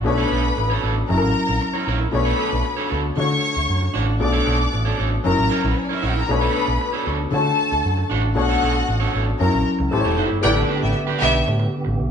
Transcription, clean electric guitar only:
0.05 muted clean electric guitar stroke soft
0.18 0.29 D4 medium
0.18 0.30 A4 medium
0.18 0.31 C#5 medium
0.30 0.46 D4 medium
0.30 0.44 A4 medium
0.30 0.43 C#5 medium
0.44 muted clean electric guitar stroke soft
0.57 muted clean electric guitar stroke soft
0.70 0.81 D4 medium
0.70 0.82 A4 medium
0.70 0.83 C#5 medium
0.82 0.98 D4 medium
0.82 0.96 A4 medium
0.82 0.95 C#5 medium
0.96 muted clean electric guitar stroke soft
1.09 muted clean electric guitar stroke soft
1.22 muted clean electric guitar stroke soft
1.47 muted clean electric guitar stroke soft
1.61 muted clean electric guitar stroke soft
1.74 1.85 E4 medium
1.74 1.87 A#4 medium
1.74 1.88 C#5 medium
1.87 2.06 E4 medium
1.87 2.00 A#4 medium
1.87 1.99 C#5 medium
2.00 muted clean electric guitar stroke soft
2.13 muted clean electric guitar stroke soft
2.25 2.37 D4 medium
2.25 2.38 A4 medium
2.25 2.39 C#5 medium
2.39 2.54 D4 medium
2.39 2.52 A4 medium
2.39 2.51 C#5 medium
2.52 muted clean electric guitar stroke medium
2.64 muted clean electric guitar stroke soft
2.77 2.88 D4 medium
2.77 2.89 A4 medium
2.77 2.90 C#5 medium
2.89 3.05 D4 medium
2.89 3.03 A4 medium
2.89 3.02 C#5 medium
3.03 muted clean electric guitar stroke soft
3.16 muted clean electric guitar stroke soft
3.29 muted clean electric guitar stroke soft
3.55 muted clean electric guitar stroke soft
3.81 muted clean electric guitar stroke soft
3.94 4.14 D4 medium
3.94 4.07 F#4 medium
3.94 4.06 C#5 medium
4.07 muted clean electric guitar stroke soft
4.20 muted clean electric guitar stroke soft
4.33 4.45 D4 medium
4.33 4.45 A4 medium
4.33 4.47 C#5 medium
4.46 4.61 D4 medium
4.46 4.59 A4 medium
4.46 4.58 C#5 medium
4.59 muted clean electric guitar stroke medium
4.72 muted clean electric guitar stroke soft
4.85 4.97 D4 medium
4.85 4.98 A4 medium
4.85 4.99 C#5 medium
4.98 5.14 D4 medium
4.98 5.11 A4 medium
4.98 5.10 C#5 medium
5.11 muted clean electric guitar stroke soft
5.24 muted clean electric guitar stroke soft
5.37 muted clean electric guitar stroke medium
5.50 5.64 E4 medium
5.50 5.63 A#4 medium
5.50 5.62 C#5 loud
5.63 5.75 E4 soft
5.63 5.75 A#4 medium
5.63 5.76 C#5 medium
5.76 muted clean electric guitar stroke soft
5.89 6.01 E4 medium
5.89 6.02 A#4 medium
5.89 6.03 C#5 medium
6.02 6.22 E4 medium
6.02 6.16 A#4 medium
6.02 6.15 C#5 medium
6.16 muted clean electric guitar stroke soft
6.29 muted clean electric guitar stroke soft
6.41 6.53 D4 medium
6.41 6.53 A4 medium
6.41 6.54 C#5 medium
6.54 6.69 D4 medium
6.54 6.67 A4 medium
6.54 6.66 C#5 medium
6.67 muted clean electric guitar stroke soft
6.80 muted clean electric guitar stroke soft
6.93 7.05 D4 medium
6.93 7.06 A4 medium
6.93 7.07 C#5 medium
7.06 7.21 D4 medium
7.06 7.19 A4 medium
7.06 7.17 C#5 medium
7.19 muted clean electric guitar stroke soft
7.32 muted clean electric guitar stroke soft
7.45 muted clean electric guitar stroke soft
7.71 muted clean electric guitar stroke soft
7.97 muted clean electric guitar stroke soft
8.10 8.29 D4 medium
8.10 8.23 F#4 loud
8.10 8.22 C#5 medium
8.23 muted clean electric guitar stroke soft
8.36 muted clean electric guitar stroke soft
8.49 8.61 D4 medium
8.49 8.62 A4 medium
8.49 8.63 C#5 medium
8.62 8.77 D4 medium
8.62 8.76 A4 medium
8.62 8.74 C#5 medium
8.75 muted clean electric guitar stroke medium
8.87 muted clean electric guitar stroke soft
9.00 9.12 D4 medium
9.00 9.13 A4 medium
9.00 9.14 C#5 medium
9.13 9.29 D4 medium
9.13 9.27 A4 medium
9.13 9.25 C#5 medium
9.27 muted clean electric guitar stroke soft
9.40 muted clean electric guitar stroke soft
9.53 muted clean electric guitar stroke medium
9.79 muted clean electric guitar stroke soft
9.92 muted clean electric guitar stroke soft
10.04 10.16 E4 soft
10.04 10.16 G4 medium
10.04 10.17 C#5 medium
10.17 10.37 E4 medium
10.17 10.30 G4 medium
10.17 10.28 C#5 medium
10.29 muted clean electric guitar stroke soft
10.43 muted clean electric guitar stroke soft
10.55 10.67 D4 medium
10.55 10.68 G4 medium
10.55 10.69 B4 medium
10.69 10.84 D4 medium
10.69 10.82 G4 medium
10.69 10.81 B4 medium
10.82 muted clean electric guitar stroke medium
10.94 muted clean electric guitar stroke soft
11.07 11.19 D4 medium
11.07 11.20 G4 medium
11.07 11.21 B4 medium
11.20 11.36 D4 medium
11.20 11.34 G4 medium
11.20 11.32 B4 medium
11.33 muted clean electric guitar stroke soft
11.47 muted clean electric guitar stroke medium
11.60 muted clean electric guitar stroke medium
11.85 muted clean electric guitar stroke medium

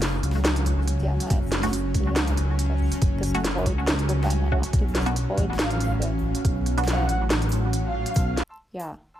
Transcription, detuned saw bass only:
0.00 0.22 F#1 loud
0.23 1.19 C#2 medium
1.30 1.62 F#1 loud
1.63 1.93 F#1 loud
1.95 2.90 C#2 medium
3.02 3.33 F#1 loud
3.35 3.65 F#1 loud
3.66 4.62 C#2 medium
4.73 5.26 B1 loud
5.38 6.33 A1 medium
6.45 6.76 B1 loud
6.77 7.08 B1 loud
7.09 8.05 A1 medium
8.16 8.44 B1 loud

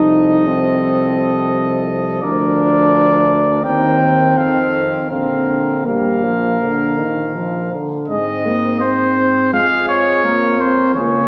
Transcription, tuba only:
0.00 2.19 C2 medium
2.23 3.66 D2 medium
3.64 4.38 D#2 medium
4.37 4.94 F2 medium
5.11 7.72 A#1 soft
8.09 9.54 G#2 medium
9.53 10.97 F2 medium
10.96 11.27 C#2 medium

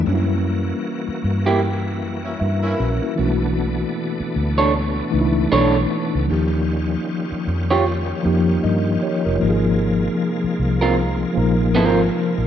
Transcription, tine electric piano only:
0.04 1.42 G3 medium
0.04 1.43 A#3 medium
0.04 1.44 C#4 medium
0.08 0.15 D4 medium
0.15 1.48 E4 medium
2.40 3.13 E5 medium
2.63 2.78 E4 medium
2.63 2.78 A#4 medium
2.79 3.01 C#4 medium
2.79 3.01 F#4 medium
3.02 3.39 A#3 soft
3.02 3.39 E4 medium
3.16 4.54 E3 medium
3.16 4.54 A3 medium
3.16 3.25 C#4 medium
3.16 4.56 F#4 medium
3.25 4.58 D4 medium
5.10 6.15 E3 medium
5.10 6.16 A3 medium
5.10 6.16 D4 medium
5.10 5.21 D#4 medium
5.21 6.20 E4 loud
6.28 7.66 F3 medium
6.28 7.66 A#3 medium
6.28 7.67 D#4 medium
6.28 7.68 G4 medium
8.23 9.27 F3 medium
8.23 9.28 A#3 medium
8.23 9.28 D#4 medium
8.23 8.64 G4 loud
8.63 9.00 A#4 medium
8.63 9.00 D#5 medium
9.03 9.24 G4 medium
9.03 9.24 C#5 medium
9.26 9.63 F4 medium
9.26 9.62 A#4 medium
9.39 10.77 F3 medium
9.39 10.78 A#3 medium
9.39 10.79 D#4 medium
9.39 9.49 G4 medium
9.49 10.82 G#4 medium
11.34 12.38 F3 medium
11.34 12.39 A#3 medium
11.34 12.40 D#4 medium
11.34 12.40 A#4 loud

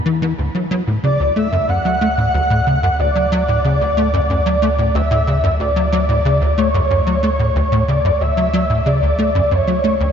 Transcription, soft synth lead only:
1.04 1.34 D5 loud
1.37 1.71 E5 loud
1.69 3.01 F#5 loud
3.00 4.95 D5 loud
4.95 5.56 E5 loud
5.61 6.60 D5 loud
6.58 7.90 C#5 loud
7.89 8.23 D5 medium
8.21 8.88 E5 loud
8.87 9.53 D5 medium
9.52 10.12 C#5 medium

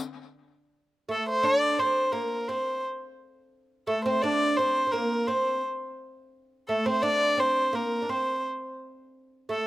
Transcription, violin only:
1.12 1.27 A4 medium
1.29 1.46 C5 medium
1.45 1.81 D5 loud
1.79 2.13 C5 medium
2.12 2.50 A#4 medium
2.48 2.84 C5 medium
3.88 4.04 A4 medium
4.04 4.23 C5 medium
4.22 4.58 D5 loud
4.56 4.93 C5 medium
4.91 5.29 A#4 medium
5.27 5.63 C5 medium
6.68 6.87 A4 medium
6.86 7.03 C5 medium
7.02 7.41 D5 loud
7.40 7.76 C5 medium
7.74 8.11 A#4 medium
8.10 8.44 C5 medium
9.51 9.66 A4 medium

